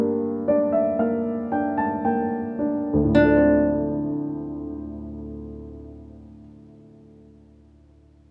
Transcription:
0, 0, Header, 1, 3, 480
1, 0, Start_track
1, 0, Key_signature, -1, "minor"
1, 0, Tempo, 1034483
1, 948, Tempo, 1100917
1, 1427, Time_signature, 4, 2, 24, 8
1, 3679, End_track
2, 0, Start_track
2, 0, Title_t, "Nylon-string guitar"
2, 0, Program_c, 0, 24
2, 0, Note_on_c, 0, 67, 56
2, 932, Note_off_c, 0, 67, 0
2, 1429, Note_on_c, 0, 62, 48
2, 2894, Note_off_c, 0, 62, 0
2, 3679, End_track
3, 0, Start_track
3, 0, Title_t, "Upright piano"
3, 0, Program_c, 1, 0
3, 0, Control_c, 1, 64, 127
3, 0, Note_on_c, 1, 43, 44
3, 0, Note_on_c, 1, 58, 43
3, 0, Note_on_c, 1, 62, 42
3, 215, Note_off_c, 1, 62, 0
3, 222, Note_on_c, 1, 62, 38
3, 223, Note_on_c, 1, 74, 47
3, 332, Note_off_c, 1, 74, 0
3, 336, Note_on_c, 1, 76, 45
3, 449, Note_off_c, 1, 76, 0
3, 452, Note_off_c, 1, 58, 0
3, 459, Note_on_c, 1, 58, 38
3, 460, Note_on_c, 1, 77, 48
3, 685, Note_off_c, 1, 77, 0
3, 698, Note_off_c, 1, 62, 0
3, 704, Note_on_c, 1, 79, 45
3, 705, Note_on_c, 1, 62, 35
3, 817, Note_off_c, 1, 79, 0
3, 824, Note_on_c, 1, 81, 47
3, 940, Note_off_c, 1, 81, 0
3, 943, Note_off_c, 1, 58, 0
3, 950, Note_on_c, 1, 58, 37
3, 950, Note_on_c, 1, 79, 45
3, 1179, Note_off_c, 1, 62, 0
3, 1185, Note_on_c, 1, 62, 38
3, 1336, Note_on_c, 1, 38, 35
3, 1382, Note_on_c, 1, 45, 30
3, 1409, Note_off_c, 1, 43, 0
3, 1410, Note_off_c, 1, 79, 0
3, 1413, Note_off_c, 1, 58, 0
3, 1419, Note_off_c, 1, 62, 0
3, 1427, Note_on_c, 1, 53, 30
3, 1432, Control_c, 1, 64, 0
3, 1474, Note_on_c, 1, 57, 30
3, 1506, Control_c, 1, 64, 127
3, 1522, Note_on_c, 1, 60, 39
3, 2801, Note_off_c, 1, 38, 0
3, 2847, Note_off_c, 1, 45, 0
3, 2892, Note_off_c, 1, 53, 0
3, 2938, Note_off_c, 1, 57, 0
3, 2987, Note_off_c, 1, 60, 0
3, 3679, End_track
0, 0, End_of_file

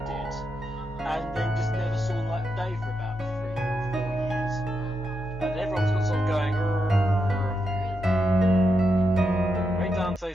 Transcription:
0, 0, Header, 1, 2, 480
1, 0, Start_track
1, 0, Tempo, 738007
1, 881, Time_signature, 6, 3, 24, 8
1, 4238, Tempo, 757576
1, 6546, End_track
2, 0, Start_track
2, 0, Title_t, "Harp"
2, 0, Program_c, 0, 46
2, 0, Note_on_c, 0, 37, 61
2, 0, Note_on_c, 0, 61, 51
2, 0, Note_on_c, 0, 71, 49
2, 0, Note_on_c, 0, 75, 50
2, 0, Note_on_c, 0, 77, 50
2, 0, Note_on_c, 0, 82, 51
2, 0, Note_on_c, 0, 85, 48
2, 154, Note_off_c, 0, 71, 0
2, 161, Note_on_c, 0, 71, 50
2, 393, Note_off_c, 0, 82, 0
2, 401, Note_on_c, 0, 82, 49
2, 635, Note_off_c, 0, 77, 0
2, 638, Note_off_c, 0, 61, 0
2, 643, Note_on_c, 0, 77, 57
2, 646, Note_on_c, 0, 61, 51
2, 880, Note_on_c, 0, 45, 62
2, 884, Note_on_c, 0, 78, 79
2, 897, Note_off_c, 0, 37, 0
2, 900, Note_off_c, 0, 75, 0
2, 900, Note_off_c, 0, 77, 0
2, 900, Note_off_c, 0, 82, 0
2, 1121, Note_off_c, 0, 61, 0
2, 1127, Note_on_c, 0, 61, 51
2, 1130, Note_on_c, 0, 73, 59
2, 1358, Note_off_c, 0, 78, 0
2, 1366, Note_on_c, 0, 78, 60
2, 1476, Note_off_c, 0, 85, 0
2, 1582, Note_off_c, 0, 71, 0
2, 1590, Note_on_c, 0, 71, 55
2, 1827, Note_off_c, 0, 78, 0
2, 1834, Note_on_c, 0, 78, 53
2, 2069, Note_off_c, 0, 61, 0
2, 2070, Note_off_c, 0, 73, 0
2, 2075, Note_on_c, 0, 61, 52
2, 2080, Note_on_c, 0, 73, 58
2, 2317, Note_on_c, 0, 80, 87
2, 2321, Note_on_c, 0, 47, 72
2, 2330, Note_off_c, 0, 45, 0
2, 2555, Note_on_c, 0, 63, 55
2, 2559, Note_on_c, 0, 75, 60
2, 2790, Note_off_c, 0, 80, 0
2, 2798, Note_on_c, 0, 80, 65
2, 3034, Note_on_c, 0, 69, 64
2, 3273, Note_off_c, 0, 80, 0
2, 3281, Note_on_c, 0, 80, 54
2, 3511, Note_off_c, 0, 63, 0
2, 3514, Note_off_c, 0, 75, 0
2, 3519, Note_on_c, 0, 63, 63
2, 3522, Note_on_c, 0, 75, 66
2, 3740, Note_off_c, 0, 78, 0
2, 3748, Note_on_c, 0, 44, 74
2, 3749, Note_on_c, 0, 78, 89
2, 3773, Note_off_c, 0, 69, 0
2, 3773, Note_off_c, 0, 71, 0
2, 3777, Note_off_c, 0, 61, 0
2, 3778, Note_off_c, 0, 73, 0
2, 3780, Note_off_c, 0, 47, 0
2, 3985, Note_on_c, 0, 60, 60
2, 3986, Note_on_c, 0, 72, 60
2, 4234, Note_off_c, 0, 78, 0
2, 4242, Note_on_c, 0, 78, 66
2, 4479, Note_on_c, 0, 43, 71
2, 4482, Note_on_c, 0, 77, 76
2, 4492, Note_off_c, 0, 60, 0
2, 4492, Note_off_c, 0, 72, 0
2, 4493, Note_off_c, 0, 44, 0
2, 4497, Note_off_c, 0, 63, 0
2, 4498, Note_off_c, 0, 75, 0
2, 4498, Note_off_c, 0, 80, 0
2, 4499, Note_off_c, 0, 78, 0
2, 4731, Note_on_c, 0, 59, 49
2, 4734, Note_on_c, 0, 71, 59
2, 4957, Note_off_c, 0, 77, 0
2, 4965, Note_on_c, 0, 77, 66
2, 5198, Note_on_c, 0, 76, 92
2, 5202, Note_on_c, 0, 42, 74
2, 5214, Note_off_c, 0, 43, 0
2, 5215, Note_off_c, 0, 77, 0
2, 5219, Note_off_c, 0, 59, 0
2, 5219, Note_off_c, 0, 71, 0
2, 5439, Note_on_c, 0, 70, 61
2, 5442, Note_on_c, 0, 58, 57
2, 5670, Note_off_c, 0, 76, 0
2, 5678, Note_on_c, 0, 76, 61
2, 5914, Note_on_c, 0, 41, 69
2, 5921, Note_on_c, 0, 75, 74
2, 5933, Note_off_c, 0, 76, 0
2, 5934, Note_off_c, 0, 70, 0
2, 5935, Note_off_c, 0, 42, 0
2, 5935, Note_off_c, 0, 58, 0
2, 6157, Note_on_c, 0, 57, 46
2, 6162, Note_on_c, 0, 69, 54
2, 6384, Note_off_c, 0, 75, 0
2, 6392, Note_on_c, 0, 75, 57
2, 6546, Note_off_c, 0, 41, 0
2, 6546, Note_off_c, 0, 57, 0
2, 6546, Note_off_c, 0, 69, 0
2, 6546, Note_off_c, 0, 75, 0
2, 6546, End_track
0, 0, End_of_file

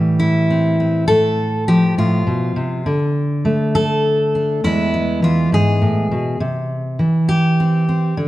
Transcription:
0, 0, Header, 1, 2, 480
1, 0, Start_track
1, 0, Tempo, 590609
1, 879, Time_signature, 6, 3, 24, 8
1, 6727, End_track
2, 0, Start_track
2, 0, Title_t, "Steel-string acoustic guitar"
2, 0, Program_c, 0, 25
2, 0, Note_on_c, 0, 45, 61
2, 0, Note_on_c, 0, 52, 56
2, 0, Note_on_c, 0, 55, 39
2, 158, Note_on_c, 0, 64, 74
2, 409, Note_on_c, 0, 60, 39
2, 640, Note_off_c, 0, 60, 0
2, 650, Note_on_c, 0, 60, 36
2, 856, Note_off_c, 0, 60, 0
2, 857, Note_off_c, 0, 52, 0
2, 871, Note_off_c, 0, 64, 0
2, 874, Note_on_c, 0, 69, 99
2, 877, Note_off_c, 0, 45, 0
2, 887, Note_off_c, 0, 55, 0
2, 887, Note_on_c, 0, 45, 64
2, 1357, Note_off_c, 0, 69, 0
2, 1365, Note_on_c, 0, 67, 84
2, 1369, Note_on_c, 0, 53, 55
2, 1598, Note_off_c, 0, 45, 0
2, 1602, Note_off_c, 0, 67, 0
2, 1608, Note_on_c, 0, 45, 58
2, 1613, Note_on_c, 0, 65, 75
2, 1840, Note_off_c, 0, 45, 0
2, 1843, Note_on_c, 0, 47, 54
2, 2079, Note_off_c, 0, 47, 0
2, 2082, Note_on_c, 0, 48, 51
2, 2295, Note_off_c, 0, 53, 0
2, 2320, Note_off_c, 0, 48, 0
2, 2324, Note_on_c, 0, 50, 64
2, 2326, Note_off_c, 0, 65, 0
2, 2803, Note_on_c, 0, 57, 54
2, 3047, Note_on_c, 0, 69, 92
2, 3535, Note_on_c, 0, 62, 40
2, 3732, Note_off_c, 0, 57, 0
2, 3738, Note_off_c, 0, 62, 0
2, 3761, Note_off_c, 0, 50, 0
2, 3763, Note_off_c, 0, 69, 0
2, 3770, Note_on_c, 0, 40, 63
2, 3773, Note_on_c, 0, 64, 88
2, 3777, Note_on_c, 0, 52, 44
2, 3783, Note_on_c, 0, 56, 45
2, 3785, Note_on_c, 0, 59, 45
2, 4004, Note_off_c, 0, 56, 0
2, 4013, Note_on_c, 0, 56, 42
2, 4242, Note_off_c, 0, 52, 0
2, 4245, Note_on_c, 0, 52, 54
2, 4246, Note_off_c, 0, 64, 0
2, 4258, Note_on_c, 0, 65, 78
2, 4484, Note_off_c, 0, 40, 0
2, 4488, Note_off_c, 0, 65, 0
2, 4488, Note_on_c, 0, 44, 52
2, 4501, Note_on_c, 0, 68, 76
2, 4724, Note_off_c, 0, 44, 0
2, 4727, Note_on_c, 0, 45, 55
2, 4963, Note_off_c, 0, 45, 0
2, 4969, Note_on_c, 0, 47, 51
2, 5173, Note_off_c, 0, 52, 0
2, 5177, Note_off_c, 0, 56, 0
2, 5201, Note_off_c, 0, 47, 0
2, 5204, Note_on_c, 0, 48, 68
2, 5210, Note_off_c, 0, 68, 0
2, 5212, Note_off_c, 0, 59, 0
2, 5681, Note_off_c, 0, 48, 0
2, 5682, Note_on_c, 0, 52, 57
2, 5921, Note_on_c, 0, 67, 87
2, 6177, Note_on_c, 0, 60, 40
2, 6399, Note_off_c, 0, 60, 0
2, 6409, Note_on_c, 0, 60, 35
2, 6612, Note_off_c, 0, 52, 0
2, 6615, Note_off_c, 0, 60, 0
2, 6640, Note_off_c, 0, 67, 0
2, 6642, Note_on_c, 0, 50, 64
2, 6727, Note_off_c, 0, 50, 0
2, 6727, End_track
0, 0, End_of_file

